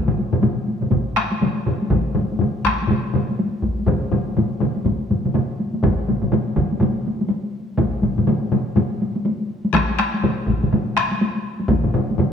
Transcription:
0.08 taiko low-mid, taiko mid
0.18 taiko high
0.32 taiko low-mid, taiko mid, taiko high
0.42 taiko low-mid, taiko mid, taiko high
0.67 taiko high
0.81 taiko low-mid, taiko mid, taiko high
0.90 taiko, taiko low-mid, taiko mid, taiko high
1.16 taiko rim, taiko high
1.31 taiko high
1.41 taiko low-mid, taiko mid, taiko high
1.66 taiko low-mid, taiko mid, taiko high
1.82 taiko high
1.90 taiko, taiko low-mid, taiko mid, taiko high
2.15 taiko low-mid, taiko mid, taiko high
2.32 taiko high
2.39 taiko low-mid, taiko mid, taiko high
2.64 taiko rim, taiko, taiko high
2.67 taiko rim
2.81 taiko high
2.88 taiko low-mid, taiko mid, taiko high
3.14 taiko low-mid, taiko mid, taiko high
3.29 taiko high
3.40 taiko high
3.62 taiko, taiko high
3.79 taiko high
3.87 taiko, taiko low-mid, taiko mid, taiko high
4.12 taiko low-mid, taiko mid, taiko high
4.28 taiko high
4.37 taiko low-mid, taiko mid, taiko high
4.60 taiko low-mid, taiko mid, taiko high
4.77 taiko high
4.85 taiko, taiko low-mid, taiko mid, taiko high
5.11 taiko low-mid, taiko mid, taiko high
5.25 taiko low-mid, taiko mid, taiko high
5.34 taiko low-mid, taiko mid, taiko high
5.59 taiko high
5.73 taiko high
5.83 taiko, taiko low-mid, taiko mid, taiko high
6.09 taiko low-mid, taiko mid, taiko high
6.22 taiko low-mid, taiko mid, taiko high
6.32 taiko low-mid, taiko mid, taiko high
6.56 taiko, taiko low-mid, taiko mid, taiko high
6.72 taiko high
6.80 taiko low-mid, taiko mid, taiko high
7.06 taiko high
7.21 taiko high
7.30 taiko high
7.77 taiko, taiko low-mid, taiko mid, taiko high
8.02 taiko low-mid, taiko mid, taiko high
8.18 taiko low-mid, taiko mid, taiko high
8.27 taiko low-mid, taiko mid, taiko high
8.52 taiko low-mid, taiko mid, taiko high
8.76 taiko low-mid, taiko mid, taiko high
9.01 taiko high
9.15 taiko high
9.25 taiko high
9.65 taiko high
9.73 taiko rim, taiko, taiko high
9.99 taiko rim, taiko high
10.14 taiko high
10.23 taiko low-mid, taiko mid, taiko high
10.47 taiko, taiko low-mid, taiko mid, taiko high
10.63 taiko low-mid, taiko mid, taiko high
10.73 taiko low-mid, taiko mid, taiko high
10.97 taiko rim, taiko high
11.12 taiko high
11.22 taiko high
11.61 taiko high
11.68 taiko, taiko low-mid, taiko mid, taiko high
11.84 taiko low-mid, taiko mid
11.94 taiko low-mid, taiko mid, taiko high
12.10 taiko high
12.18 taiko low-mid, taiko mid, taiko high

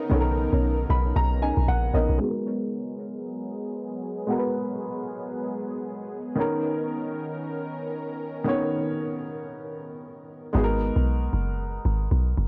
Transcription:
Already playing: C#3 D#3 B3 C#4 D#4 A#4
0.09 B1 D#3 B3 C#4 D#4 A#4
0.14 A4
0.20 A#4
0.53 B1 C#4 D#4 A#4
0.90 B1 B5
1.16 B1 A#5
1.42 C#4 D#4 A#4 G#5
1.57 B1
1.68 A#1 F#5
1.93 A#1 D#3 B3 C#4 D#4 A#4 D#5
2.09 B1
2.18 F#3 G#3 B3 F#4 G#4
2.23 G#4
2.29 A#4
4.27 G#3 B3 F#4
4.32 A#4
4.38 B4
6.35 D#3 B3 C#4 A#4
6.40 A#4
8.44 D#3 B3 C#4
8.49 C#5
10.53 G#1 G#3 B3 D#4 F#4
10.58 G#4
10.64 A#4
10.96 B1
11.33 F#1
11.85 G#1
12.11 B1
12.38 F#1

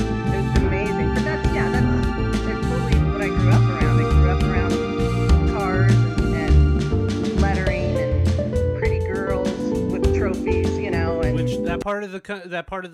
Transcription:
Already playing: A1 A3 C4 E4 G4 A4 G5 A5 E6
0.10 high conga
0.24 C2, open hi-hat, low conga
0.54 F1 A3 C4 E4 G4 F6, kick, closed hi-hat, low conga
0.84 muted upright bass stroke, closed hi-hat, low conga
0.99 C2, high conga
1.16 snare, closed hi-hat
1.43 C2 A3 C4 E4 G4, kick, open hi-hat, high conga
1.58 muted upright bass stroke, high conga
1.74 E1, closed hi-hat
2.03 kick, closed hi-hat, high conga
2.17 A1 A3 C4 E4 A4
2.33 snare, closed hi-hat
2.48 high conga
2.62 C2, open hi-hat, low conga
2.90 D#2 A#3 D4 F4 G4 F5 D6 D#6, kick, closed hi-hat, low conga
3.21 muted upright bass stroke, closed hi-hat, low conga
3.36 A#1, snare, high conga
3.51 snare, closed hi-hat
3.80 A#1 A#3 D4 F4 A#4, kick, open hi-hat, high conga, low conga
3.96 muted upright bass stroke, high conga
4.10 D2, closed hi-hat
4.40 kick, closed hi-hat, high conga
4.54 G2 A#3 D4 F4 A#4
4.70 snare, closed hi-hat
4.84 high conga
4.98 A#1, open hi-hat, low conga
5.28 D#2 A#3 D4 F4 G4 F6, kick, closed hi-hat, low conga
5.46 snare
5.58 muted upright bass stroke, closed hi-hat, low conga
5.73 A#1, high conga
5.89 snare, closed hi-hat
6.17 A#1 A#3 D4 F4 G4, kick, open hi-hat, high conga, low conga
6.32 muted upright bass stroke, high conga
6.48 D2, kick, snare
6.76 snare, high conga
6.91 G2 A#3 D4 F4 A4
7.09 snare
7.21 snare, high conga
7.35 D#2, snare, low conga
7.53 snare
7.67 F2 D5, kick, crash
7.79 B2 D4 F4 A4, high conga
7.95 C5, closed hi-hat
8.11 F2
8.25 snare, closed hi-hat
8.39 D5, high conga
8.53 F2 B4, closed hi-hat, low conga
8.82 F2 A4, kick, closed hi-hat
9.01 closed hi-hat
9.12 B3 D4 F4 A4, closed hi-hat, high conga
9.27 F3 B4, closed hi-hat
9.45 snare, closed hi-hat
9.57 B3 D4 F4 B4, closed hi-hat, high conga
9.72 F2 A4, closed hi-hat, low conga
9.89 muted upright bass stroke, closed hi-hat, high conga
10.03 F2 G4, kick, closed hi-hat
10.17 B3 D4 F4 G4, closed hi-hat, high conga
10.34 closed hi-hat
10.47 F2 A4, snare
10.64 snare, closed hi-hat
10.78 high conga
10.92 F2 G4, closed hi-hat, low conga
11.07 B4, muted upright bass stroke
11.23 B2, kick, closed hi-hat
11.38 closed hi-hat
11.51 B3 D4 F4 G4, closed hi-hat, high conga
11.66 F3, closed hi-hat

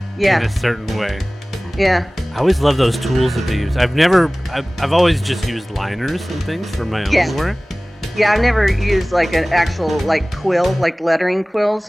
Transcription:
Already playing: G2
0.23 G#2, hi-hat pedal, ride
0.44 kick, ride
0.56 A#2, ride
0.77 muted upright bass stroke
0.88 G2, snare, hi-hat pedal, ride
1.09 kick, ride
1.20 G#2, ride
1.42 ride
1.53 G2, hi-hat pedal, ride
1.64 F2
1.73 D2, kick, ride
1.85 F2, ride
2.07 muted upright bass stroke
2.17 D#2, hi-hat pedal, ride
2.38 muted upright bass stroke, ride
2.50 D2, ride
2.70 ride
2.82 C2, hi-hat pedal
2.94 snare
3.05 snare
3.15 D#2, kick, crash
3.36 snare
3.47 C#2, hi-hat pedal, ride
3.69 kick
3.80 D#2, ride
4.12 C2, hi-hat pedal, ride
4.34 ride
4.45 E2, ride
4.66 kick
4.78 F#2, hi-hat pedal, ride
4.99 ride
5.10 G2
5.21 snare
5.32 snare
5.43 A2, hi-hat pedal, ride
5.75 A#2, ride
5.97 muted upright bass stroke
6.08 F2, hi-hat pedal, ride
6.20 snare
6.30 snare, ride
6.40 G2, ride
6.62 snare
6.73 D#2, hi-hat pedal, ride
7.05 D2, ride
7.17 snare
7.27 snare
7.38 C2, hi-hat pedal, ride
7.58 muted upright bass stroke
7.71 G1, ride
8.02 A#1, hi-hat pedal, ride
8.15 snare
8.24 snare, ride
8.35 C2, ride
8.68 G1, hi-hat pedal, ride
8.79 snare
8.89 snare, ride
9.01 A#1, ride
9.22 snare
9.33 D#2, hi-hat pedal, ride
9.44 C2, snare
9.56 A#1, snare
9.66 F2, ride
9.87 snare
9.99 G2, hi-hat pedal, ride
10.20 muted upright bass stroke, kick
10.32 D3, ride
10.64 C3, snare, hi-hat pedal, ride

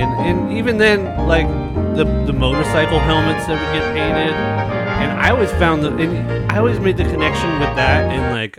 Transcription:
0.00 A#2 F3 G#3 A#5
0.04 D4
0.17 G#3 C4 D4 G#5
0.28 G2 A#2 F3 G#3
0.33 D4
0.57 G#2 A#2
0.61 F3 G#3 D4
0.67 F2
0.77 D2
0.86 F2 A#2 F3 G#3 D4
1.06 F5
1.15 C2 C3 D#3 A#3 D4 D#4 G#5
1.20 G4
1.35 G5
1.44 D#2 C3 A#3
1.48 D#4 G4
1.55 C2
1.63 A#1
1.74 F2 F3 G3 A3 C4 D#4 A4
2.03 C2 F3 C4 D#4
2.07 A4
2.32 A#1 A#2 F3 G#3 D4
2.49 C4 G#4 D5 F5 C6, muted upright bass stroke
2.61 G#1 A#2 D3 F3 G#3 A#3 D4 G#4 D5 F5 A#5
2.90 C2 A#2 D3 F3 G#3 A#3 D4 G#4 D5 F5 A#5
3.00 A#1
3.08 G#1 D3 F3 G#3 D4 F4 A#4 D5 G#5
3.19 D2 A#2 F3 G#3
3.23 D4
3.48 D#2 D#3 A#3 C#4 D#4 G4 A#4 C#5 G5
3.53 G4
3.66 G3 C#4 D#4 A#4
3.77 F2 D#3 A#3 C#4 D#4 G4 A#4 C#5 G5
3.81 G4
3.96 G#3 F4 A#4 C#5 G#5
4.07 G2 D#3 F3 A#3 C#4 D#4 G4 A#4 C#5 G5
4.26 A#3 C#4 D#4 G4 A#4 C#5 G5
4.36 G#2 D#3 A#3 C#4 G4
4.55 A#3 C#4 D#4 G4 A#4 C#5 G5
4.65 A#2 F3 G#3 A#3 D4 F4 G#4 D5
4.84 G#3 D4 F4 G#4 A#4 F5
4.94 G2 A#2 F3 G#3
4.98 D4
5.14 F3 G#3 A#3 D4 F4 G#4 D5
5.23 F2 A#2 F3 G#3 A#3 D4 F4 G#4 D5
5.28 D4
5.39 G#3 D4 F4 A#4
5.53 D#2 A#2 F3 G#3 D4
5.81 D2 A#2 F3 G#3 A#3 C4 D4 F4 G#4
5.86 D4
5.99 G#3 D4 F4 A#4, muted upright bass stroke
6.10 A#1 A#2 F3 G#3
6.15 D4
6.29 G#3 D4 F4 A#4
6.40 G#1 A#2 F3 G#3
6.44 D4
6.59 A#3 C4 D4 F4 G#4
6.69 A#1 A#2 F3 G#3
6.73 D4
6.98 D#2 D#3 A#3 C#4 D#4 F4 G4
7.03 G4
7.18 C4 G#4 C#5 F5 C6
7.27 C#2 C#3 D#3 G3 A#3 C#4 G4 C#5 D#5 A#5
7.31 G4
7.57 A#1 C#3 D#3 G3 A#3 C#4 G4 C#5 D#5 A#5
7.76 A#2 C#3 G#3 D#4 A#4 C#5 G#5
7.86 F2 D#3 A#3 C#4 D#4 F4 G4
8.16 D#2 D#3 G3 A#3 C#4 D#4 G4 A#4 C#5 G5

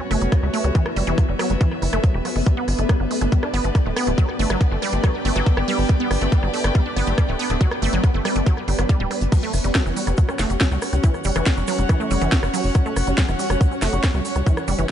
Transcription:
Already playing: B3 C#4 F#4 B4 C#5 F#5
0.00 C#4
0.11 F#1 A3, cross-stick, open hi-hat
0.21 F#1 G3, closed hi-hat
0.32 F#3, kick, cross-stick, closed hi-hat
0.37 E5
0.43 C#2 G3
0.54 A3, open hi-hat
0.64 C#2 G3, cross-stick, closed hi-hat
0.75 E3, kick, closed hi-hat
0.86 cross-stick
0.96 F#1 G3, open hi-hat
1.07 F#1 E3, closed hi-hat
1.18 F#3, kick, cross-stick, closed hi-hat
1.29 F#1 G3
1.39 F#3, cross-stick, open hi-hat
1.50 F#1 G3, closed hi-hat
1.61 E3, kick, closed hi-hat
1.71 cross-stick
1.82 F#1 E3, open hi-hat
1.93 F#1 A3, cross-stick, closed hi-hat
2.04 F#3, kick, closed hi-hat
2.14 E1 G4
2.25 F#3, cross-stick, open hi-hat
2.36 F#1 A3, open hi-hat
2.46 G3 D4, kick, closed hi-hat
2.57 B3
2.63 G4
2.68 G1, cross-stick, open hi-hat
2.79 G1 A3, closed hi-hat
2.89 G3, kick, cross-stick, closed hi-hat
3.00 G1 F#3
3.11 A3, open hi-hat
3.21 G1 A3, cross-stick, closed hi-hat
3.32 G3 D5, kick, closed hi-hat
3.43 D4, cross-stick
3.54 G1 B3, open hi-hat
3.64 G1 A3, closed hi-hat
3.75 G3, kick, cross-stick, closed hi-hat
3.81 G5
3.86 D1 A3
3.96 B3, cross-stick, open hi-hat
4.07 D1 A3, closed hi-hat
4.18 F#3, kick, closed hi-hat
4.29 cross-stick
4.39 G1 A3, open hi-hat
4.50 G1 F#3, cross-stick, closed hi-hat
4.61 B3, kick, closed hi-hat
4.71 G1 A3
4.82 G3, cross-stick, open hi-hat
4.93 G1 A3, closed hi-hat
5.04 F#3, kick, cross-stick, closed hi-hat
5.25 G1 A3, open hi-hat
5.36 G1 F#3, cross-stick, closed hi-hat
5.46 A4, kick, closed hi-hat
5.57 G1 G4, cross-stick
5.68 G3, open hi-hat
5.79 G1, open hi-hat
5.89 G3, kick, cross-stick, closed hi-hat
6.00 B3
6.11 G1, cross-stick, open hi-hat
6.21 G1 A3, closed hi-hat
6.32 G3, kick, closed hi-hat
6.43 G1 F#3, cross-stick
6.54 A3, open hi-hat
6.64 G1 A3, cross-stick, closed hi-hat
6.75 G3, kick, closed hi-hat
6.86 D4
6.96 G1 B3, cross-stick, open hi-hat
7.07 G1 A3, closed hi-hat
7.18 G3, kick, cross-stick, closed hi-hat
7.29 D1 A3
7.39 B3, open hi-hat
7.50 D1 A3, cross-stick, closed hi-hat
7.61 F#3, kick, closed hi-hat
7.71 cross-stick
7.82 G1 A3, open hi-hat
7.93 G1 F#3, closed hi-hat
8.04 B3, kick, cross-stick, closed hi-hat
8.14 G1 A3
8.25 G3, cross-stick, open hi-hat
8.36 G1 A3, closed hi-hat
8.46 F#3, kick, closed hi-hat
8.57 cross-stick
8.68 G1 G3, open hi-hat
8.79 G1 F#3, cross-stick, closed hi-hat
8.89 G3, kick, closed hi-hat
9.00 D1 G3
9.11 G3, cross-stick, open hi-hat
9.21 G1, closed hi-hat
9.32 F#3 C#4 C#5, kick, closed hi-hat, crash, shaker
9.43 A3, shaker
9.53 F#1, cross-stick, open hi-hat, shaker
9.58 F#4
9.64 F#1 G3 F#5, closed hi-hat, shaker
9.75 F#3, kick, cross-stick, snare, closed hi-hat, shaker
9.83 F#1 E3 C#5, shaker
9.96 G3, open hi-hat, shaker
10.07 F#1 G3, cross-stick, closed hi-hat, shaker
10.17 F#3, kick, closed hi-hat, shaker
10.29 C#4, cross-stick, shaker
10.39 F#1 A3, snare, open hi-hat, shaker
10.50 F#1 G3, closed hi-hat, shaker
10.61 F#3, kick, cross-stick, snare, closed hi-hat, shaker
10.71 C#2 G3, shaker
10.82 cross-stick, open hi-hat, shaker
10.93 C#2 G3, closed hi-hat, shaker
11.04 E3, kick, closed hi-hat, shaker
11.14 cross-stick, shaker
11.24 F#1 G3, open hi-hat, shaker
11.36 F#1 E3, cross-stick, closed hi-hat, shaker
11.46 A3, kick, snare, closed hi-hat, shaker
11.57 F#1 G3, shaker
11.67 F#3, cross-stick, open hi-hat, shaker
11.79 F#1 G3, closed hi-hat, shaker
11.89 E3, kick, cross-stick, closed hi-hat, shaker
12.00 A3, shaker
12.11 F#1 G3, open hi-hat, shaker
12.21 F#1 E3, cross-stick, closed hi-hat, shaker
12.32 G4, kick, snare, closed hi-hat, shaker
12.43 F#1 F#4, cross-stick, shaker
12.54 F#3, open hi-hat, shaker
12.64 F#1, open hi-hat, shaker
12.75 F#3, kick, cross-stick, closed hi-hat, shaker
12.86 A3, shaker
12.96 F#1, cross-stick, open hi-hat, shaker
13.07 F#1 G3, closed hi-hat, shaker
13.18 F#3, kick, snare, closed hi-hat, shaker
13.28 F#1 E3, cross-stick, shaker
13.39 G3, open hi-hat, shaker
13.50 F#1 G3, cross-stick, closed hi-hat, shaker
13.61 F#3, kick, closed hi-hat, shaker
13.72 C#4, shaker
13.82 F#1 A3, cross-stick, snare, open hi-hat, shaker
13.93 F#1 G3, closed hi-hat, shaker
14.03 F#3, kick, cross-stick, snare, closed hi-hat, shaker
14.13 C#2 G3, shaker
14.25 open hi-hat, shaker
14.36 C#2 G3, cross-stick, closed hi-hat, shaker
14.46 E3, kick, closed hi-hat, shaker
14.57 cross-stick, shaker
14.68 F#1 G3, open hi-hat, shaker
14.78 F#1 E3, closed hi-hat, shaker

